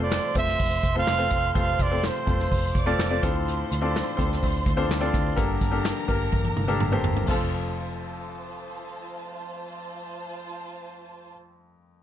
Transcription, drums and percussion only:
0.11 snare, clap, hi-hat pedal, open hi-hat
0.35 kick, hi-hat pedal, open hi-hat
0.48 snare
0.59 kick, hi-hat pedal, open hi-hat
0.83 kick, hi-hat pedal, open hi-hat
1.07 snare, clap, hi-hat pedal, open hi-hat
1.30 kick, hi-hat pedal, open hi-hat
1.55 kick, hi-hat pedal, open hi-hat
1.79 kick, hi-hat pedal, open hi-hat
2.03 snare, clap, hi-hat pedal, open hi-hat
2.27 kick, hi-hat pedal, open hi-hat
2.40 snare
2.52 kick, hi-hat pedal, open hi-hat
2.75 kick, hi-hat pedal, open hi-hat
2.99 snare, clap, hi-hat pedal, open hi-hat
3.23 kick, hi-hat pedal, open hi-hat
3.48 hi-hat pedal, open hi-hat
3.72 hi-hat pedal, open hi-hat
3.96 snare, clap, hi-hat pedal, open hi-hat
4.19 kick, hi-hat pedal, open hi-hat
4.32 snare
4.43 kick, hi-hat pedal, open hi-hat
4.66 kick, hi-hat pedal, open hi-hat
4.91 snare, clap, hi-hat pedal, open hi-hat
5.14 kick, hi-hat pedal, open hi-hat
5.38 kick, hi-hat pedal, open hi-hat
5.61 kick, hi-hat pedal, open hi-hat
5.85 snare, clap, hi-hat pedal, open hi-hat
6.09 kick, hi-hat pedal, open hi-hat
6.32 kick, high tom
6.44 high tom
6.57 mid tom
6.69 mid tom
6.80 mid tom
6.93 mid tom
7.04 floor tom
7.16 floor tom
7.29 kick, crash

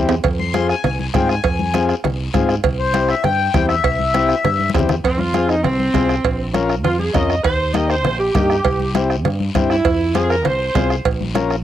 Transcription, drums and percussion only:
0.09 bombo rim, low timbale, short guiro
0.24 bombo low, bombo rim, cowbell, high conga, low conga, long guiro
0.39 high conga
0.54 bombo rim, cowbell, high conga, short guiro
0.69 bombo rim, short guiro
0.84 bombo rim, cowbell, high conga, low conga, long guiro
0.99 high conga
1.14 bombo low, bombo rim, cowbell, high conga, low conga, short guiro
1.29 bombo rim, short guiro
1.44 bombo low, bombo rim, cowbell, high conga, long guiro
1.59 high conga
1.74 bombo rim, cowbell, high conga, short guiro
1.89 bombo rim, short guiro
2.04 bombo rim, cowbell, high conga, low conga, long guiro
2.34 bombo low, bombo rim, cowbell, high conga, low conga, short guiro
2.49 bombo rim, short guiro
2.64 bombo low, bombo rim, cowbell, high conga, low conga, long guiro
2.94 bombo rim, cowbell, high conga, short guiro
3.09 bombo rim, short guiro
3.24 bombo rim, cowbell, high conga, low conga, long guiro
3.54 bombo low, bombo rim, cowbell, high conga, low conga, short guiro
3.69 bombo rim, short guiro
3.84 bombo low, bombo rim, cowbell, high conga, long guiro
3.99 high conga
4.14 bombo rim, cowbell, high conga, short guiro
4.29 bombo rim, short guiro
4.44 bombo rim, cowbell, high conga, low conga, long guiro
4.59 high conga
4.70 high conga
4.74 bombo low, bombo rim, cowbell, low timbale, short guiro
4.79 low conga
4.89 bombo rim, low conga, short guiro
5.04 bombo low, bombo rim, cowbell, high conga, long guiro
5.19 high conga
5.34 bombo rim, cowbell, high conga, short guiro
5.49 bombo rim, short guiro
5.64 bombo rim, cowbell, high conga, low conga, long guiro
5.79 high conga
5.94 bombo low, bombo rim, cowbell, high conga, low conga, low timbale, short guiro
6.09 bombo rim, short guiro
6.24 bombo low, bombo rim, cowbell, high conga, long guiro
6.54 bombo rim, cowbell, high conga, short guiro
6.69 bombo rim, short guiro
6.84 bombo rim, cowbell, high conga, low conga, long guiro
6.99 high conga
7.14 bombo low, bombo rim, cowbell, high conga, low conga, low timbale, short guiro
7.30 bombo rim, short guiro
7.44 bombo low, bombo rim, cowbell, high conga, long guiro
7.74 bombo rim, cowbell, high conga, short guiro
7.90 bombo rim, short guiro
8.05 bombo rim, cowbell, high conga, low conga, long guiro
8.35 bombo low, bombo rim, cowbell, high conga, low conga, short guiro
8.50 bombo rim, short guiro
8.64 bombo low, bombo rim, cowbell, high conga, long guiro
8.80 high conga
8.95 bombo rim, cowbell, high conga, short guiro
9.10 bombo rim, short guiro
9.25 bombo rim, cowbell, high conga, low conga, long guiro
9.40 high conga
9.55 bombo low, bombo rim, cowbell, high conga, low conga, short guiro
9.70 bombo rim, short guiro
9.85 bombo low, bombo rim, cowbell, high conga, long guiro
10.15 bombo rim, cowbell, high conga, short guiro
10.30 bombo rim, short guiro
10.45 bombo rim, cowbell, high conga, low conga, long guiro
10.75 bombo low, bombo rim, cowbell, high conga, low conga, low timbale, short guiro
10.90 bombo rim, short guiro
11.05 bombo low, bombo rim, cowbell, high conga, long guiro
11.21 high conga
11.35 bombo rim, cowbell, high conga, short guiro
11.50 bombo rim, short guiro

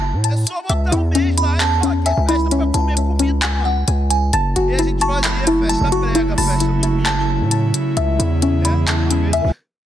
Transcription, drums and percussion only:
0.24 closed hi-hat
0.47 closed hi-hat
0.69 closed hi-hat
0.92 closed hi-hat
1.15 closed hi-hat
1.38 closed hi-hat
1.60 clap, closed hi-hat
1.83 closed hi-hat
2.06 closed hi-hat
2.29 closed hi-hat
2.51 closed hi-hat
2.74 closed hi-hat
2.97 closed hi-hat
3.19 closed hi-hat
3.42 clap, closed hi-hat
3.88 closed hi-hat
4.10 closed hi-hat
4.33 closed hi-hat
4.56 closed hi-hat
4.79 closed hi-hat
5.01 closed hi-hat
5.24 clap, closed hi-hat
5.47 closed hi-hat
5.69 closed hi-hat
5.92 closed hi-hat
6.15 closed hi-hat
6.38 open hi-hat
6.60 closed hi-hat
6.83 closed hi-hat
7.06 clap, closed hi-hat
7.51 closed hi-hat
7.74 closed hi-hat
7.97 closed hi-hat
8.20 closed hi-hat
8.42 closed hi-hat
8.65 closed hi-hat
8.88 clap, closed hi-hat
9.11 closed hi-hat
9.33 closed hi-hat

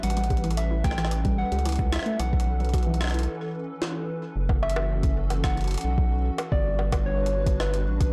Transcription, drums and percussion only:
0.03 closed hi-hat
0.10 closed hi-hat
0.17 closed hi-hat
0.24 closed hi-hat
0.30 kick, closed hi-hat
0.37 closed hi-hat
0.44 closed hi-hat
0.51 closed hi-hat
0.57 closed hi-hat
0.84 kick, cross-stick, closed hi-hat
0.91 cross-stick
0.98 cross-stick, closed hi-hat
1.05 cross-stick
1.11 closed hi-hat
1.25 kick, closed hi-hat
1.52 closed hi-hat
1.59 closed hi-hat
1.66 closed hi-hat
1.69 closed hi-hat
1.72 closed hi-hat
1.76 kick, closed hi-hat
1.79 closed hi-hat
1.93 cross-stick, closed hi-hat
1.96 cross-stick
1.99 cross-stick
2.03 cross-stick, closed hi-hat
2.20 closed hi-hat
2.33 kick
2.40 closed hi-hat
2.60 closed hi-hat
2.65 closed hi-hat
2.69 closed hi-hat
2.74 kick, closed hi-hat
2.78 closed hi-hat
2.83 closed hi-hat
2.94 closed hi-hat
3.01 cross-stick, closed hi-hat
3.04 cross-stick
3.07 cross-stick, closed hi-hat
3.11 cross-stick, closed hi-hat
3.19 closed hi-hat
3.23 closed hi-hat
3.82 snare
4.49 kick, high bongo
4.63 high bongo
4.70 closed hi-hat
4.76 high bongo
5.03 kick, closed hi-hat
5.30 closed hi-hat, high bongo
5.44 kick, cross-stick
5.57 closed hi-hat
5.61 closed hi-hat
5.64 closed hi-hat
5.68 closed hi-hat
5.71 closed hi-hat
5.74 closed hi-hat
5.78 closed hi-hat
5.81 closed hi-hat
5.98 kick
6.38 closed hi-hat, high bongo
6.52 kick
6.79 high bongo
6.92 kick, closed hi-hat, high bongo
7.26 closed hi-hat
7.46 kick, closed hi-hat
7.60 cross-stick
7.74 closed hi-hat
8.01 kick, closed hi-hat

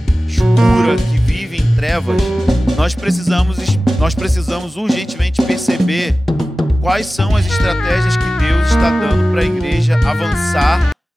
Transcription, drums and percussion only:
0.08 kick, ride
0.38 kick, hi-hat pedal, ride
0.57 snare, ride
0.68 kick
0.98 kick, snare, hi-hat pedal, ride
1.17 kick, ride
1.28 kick, ride
1.58 kick, hi-hat pedal, ride
1.89 kick, ride
2.18 kick, hi-hat pedal, ride
2.38 snare
2.48 snare
2.67 snare
2.78 kick, hi-hat pedal
2.97 snare
3.08 high tom
3.27 high tom
3.38 kick, hi-hat pedal
3.58 snare
3.68 floor tom
3.87 snare
3.98 kick, hi-hat pedal
4.17 snare
4.29 kick
4.48 snare
4.59 hi-hat pedal
4.89 snare
5.08 snare
5.20 kick, hi-hat pedal
5.39 snare
5.49 snare
5.68 snare
5.79 hi-hat pedal, high tom
5.98 snare
6.10 kick
6.28 mid tom
6.39 hi-hat pedal, mid tom
6.59 mid tom
6.70 kick
6.89 snare
6.99 snare, hi-hat pedal
7.19 floor tom
7.30 kick, crash
7.49 ride
7.60 kick, hi-hat pedal, ride
7.90 kick, ride
8.21 kick, hi-hat pedal, ride
8.39 kick, crash
8.70 kick
8.80 hi-hat pedal, ride
9.11 kick, ride
9.41 kick, hi-hat pedal, ride
9.60 ride
9.72 kick, ride
10.02 kick, hi-hat pedal, ride
10.32 kick, ride
10.61 kick, hi-hat pedal, ride
10.81 kick, crash

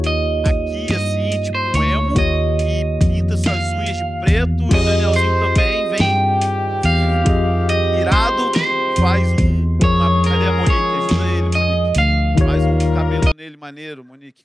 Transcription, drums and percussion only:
0.04 closed hi-hat
0.46 kick, closed hi-hat
0.88 snare, closed hi-hat
1.32 closed hi-hat
1.74 closed hi-hat
2.16 kick, closed hi-hat
2.59 closed hi-hat
3.01 kick, closed hi-hat
3.44 snare, closed hi-hat
3.86 closed hi-hat
4.27 kick, closed hi-hat
4.71 kick, closed hi-hat, crash
5.13 closed hi-hat
5.55 kick, closed hi-hat
5.98 snare, closed hi-hat
6.41 closed hi-hat
6.83 closed hi-hat
7.26 kick, closed hi-hat
7.69 closed hi-hat
8.11 kick, closed hi-hat
8.53 snare, closed hi-hat
8.96 closed hi-hat
9.38 kick, closed hi-hat
9.81 kick, closed hi-hat
10.24 closed hi-hat
10.66 kick, closed hi-hat
11.09 snare, closed hi-hat
11.52 closed hi-hat
11.95 closed hi-hat
12.37 kick, closed hi-hat
12.80 closed hi-hat
13.22 kick, closed hi-hat

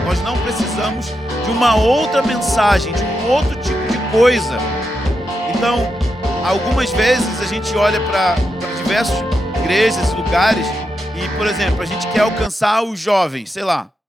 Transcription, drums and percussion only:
0.00 floor tom
0.11 kick, closed hi-hat, splash, high conga, low conga
0.35 kick, closed hi-hat
0.47 low conga
0.59 snare, closed hi-hat
0.83 snare, closed hi-hat
0.95 high conga, low conga
1.06 closed hi-hat
1.30 closed hi-hat, low conga
1.54 snare, closed hi-hat
1.76 kick, closed hi-hat, high conga, low conga
2.01 snare, closed hi-hat
2.12 low conga
2.24 snare, closed hi-hat
2.48 kick, closed hi-hat
2.59 high conga, low conga
2.71 kick, closed hi-hat
2.95 kick, closed hi-hat, low conga
3.19 closed hi-hat
3.42 kick, closed hi-hat, high conga, low conga
3.66 kick, closed hi-hat
3.78 low conga
3.89 snare, closed hi-hat
4.13 closed hi-hat
4.24 high conga, low conga
4.36 closed hi-hat
4.59 snare, closed hi-hat, low conga
4.82 closed hi-hat
5.05 kick, closed hi-hat, high conga, low conga
5.30 closed hi-hat, low conga
5.43 low conga
5.53 snare, closed hi-hat
5.66 low conga
5.77 kick, closed hi-hat
5.89 high conga, low conga
6.01 kick, closed hi-hat, low conga
6.12 low conga
6.23 kick, snare, closed hi-hat, low conga
6.47 closed hi-hat, low conga
6.71 kick, closed hi-hat, high conga, low conga
6.95 kick, closed hi-hat
7.07 low conga
7.19 snare, closed hi-hat
7.42 snare, closed hi-hat
7.55 high conga, low conga
7.66 closed hi-hat
7.89 closed hi-hat, low conga
8.13 closed hi-hat
8.36 kick, closed hi-hat, high conga, low conga
8.60 closed hi-hat
8.73 low conga
8.85 snare, closed hi-hat
9.08 kick, closed hi-hat
9.20 high conga, low conga
9.32 kick, snare, closed hi-hat
9.56 kick, closed hi-hat, low conga
9.80 closed hi-hat
10.03 kick, closed hi-hat, high conga, low conga
10.27 kick, closed hi-hat
10.38 low conga
10.50 snare, closed hi-hat
10.73 closed hi-hat
10.84 high conga, low conga
10.98 closed hi-hat
11.20 closed hi-hat, low conga
11.44 closed hi-hat
11.68 kick, closed hi-hat, high conga, low conga
11.91 closed hi-hat
12.03 low conga
12.15 snare, closed hi-hat
12.38 kick, snare, closed hi-hat

